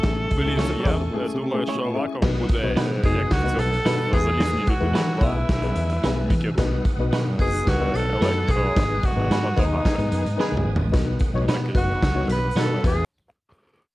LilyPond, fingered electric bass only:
\new Staff \with { instrumentName = "Fingered electric bass" } { \clef bass \time 4/4 \key b \mixolydian \tempo 4 = 110 a,,8 cis,4 e,8 r2 | b,,8 r16 b,,16 b,8 fis,,8 cis,8 b,,8 b,8 e,8~ | e,8 r16 e,16 e8 b,,8 b,,8 e,8 b,,8 e8 | b,,8 r16 b,,16 b,8 fis,,8 cis,8 b,,8 fis,8 b,,8 |
gis,,8 r16 gis,,16 gis,8 dis,8 r16 gis,16 fis,16 gis,16 r16 cis,16 gis,,16 a,,16 | b,,8 r16 b,,16 b,8 fis,,8 cis,8 b,,8 b,8 e,8 | }